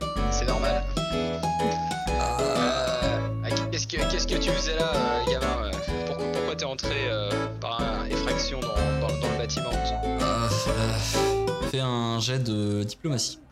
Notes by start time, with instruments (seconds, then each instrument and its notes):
0.01 steel-string acoustic guitar D5
0.16 upright bass F#1, steel-string acoustic guitar B2 F#3 A3 D4 F#4
0.48 steel-string acoustic guitar A3 D4 F#4 C#5
0.64 steel-string acoustic guitar B2 F#3 A3 D4 F#4
0.97 steel-string acoustic guitar E5
1.10 upright bass E2, steel-string acoustic guitar E3 B3 D4 G#4
1.43 steel-string acoustic guitar G#5
1.59 steel-string acoustic guitar E3 B3 D4 G#4
1.91 steel-string acoustic guitar F#5
2.06 upright bass B1, steel-string acoustic guitar E3 B3 D4 G#4 G#5
2.38 steel-string acoustic guitar B3 D4 G#4 E5
2.55 steel-string acoustic guitar E3 B3 D4 G#4 D5
2.87 steel-string acoustic guitar C#5
3.02 upright bass A1, steel-string acoustic guitar E3 G3 C#4 E4 A4
3.50 steel-string acoustic guitar E3 G3 C#4 E4 A4
3.97 upright bass E1, steel-string acoustic guitar E3 G3 C#4 E4 A4
4.01 steel-string acoustic guitar E5
4.30 steel-string acoustic guitar C#4 E4 A4 D5
4.46 steel-string acoustic guitar E3 G3 C#4 E4 A4 C#5
4.80 steel-string acoustic guitar B4
4.92 upright bass B1, steel-string acoustic guitar B2 F#3 A3 D4 F#4 A4
5.27 steel-string acoustic guitar B4
5.41 steel-string acoustic guitar B2 F#3 A3 D4 F#4 C#5
5.73 steel-string acoustic guitar D5
5.87 upright bass E2, steel-string acoustic guitar E3 B3 D4 G#4
6.19 steel-string acoustic guitar B3 D4 G#4
6.35 steel-string acoustic guitar E3 B3 D4 G#4
6.83 upright bass A1, steel-string acoustic guitar E3 G3 C#4 E4 A4
7.31 steel-string acoustic guitar E3 G3 C#4 E4 A4
7.79 upright bass E1, steel-string acoustic guitar E3 G3 C#4 E4 A4
8.10 steel-string acoustic guitar C#4 E4 A4 B4
8.27 steel-string acoustic guitar E3 G3 C#4 E4 A4 C#5
8.62 steel-string acoustic guitar D5
8.75 upright bass D2, steel-string acoustic guitar D3 A3 C4 F#4 A4 C5
9.09 steel-string acoustic guitar C#5
9.23 steel-string acoustic guitar D3 A3 C4 F#4 A4 D5
9.57 steel-string acoustic guitar E5
9.70 upright bass A1, steel-string acoustic guitar D3 A3 C4 F#4 A4 F#5
10.03 steel-string acoustic guitar C4 F#4 A4
10.19 steel-string acoustic guitar D3 A3 C4 F#4 A4 D5
10.51 steel-string acoustic guitar C5
10.66 upright bass A1, steel-string acoustic guitar E3 G3 C#4 E4 A4 C#5
10.98 steel-string acoustic guitar E4
11.13 steel-string acoustic guitar E3 G3 C#4 E4 G4 A4
11.47 steel-string acoustic guitar B4
11.61 upright bass E1, steel-string acoustic guitar E3 G3 C#4 E4 A4 C#5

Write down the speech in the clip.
c'est normal. Ah. Euh, ah, qu'est-ce que qu'est-ce que tu faisais là, euh, gamin euh, Pourquoi pourquoi t'es entré euh, par effraction dans, dans, dans le bâtiment? Euh, euh, fais un jet de diplomatie.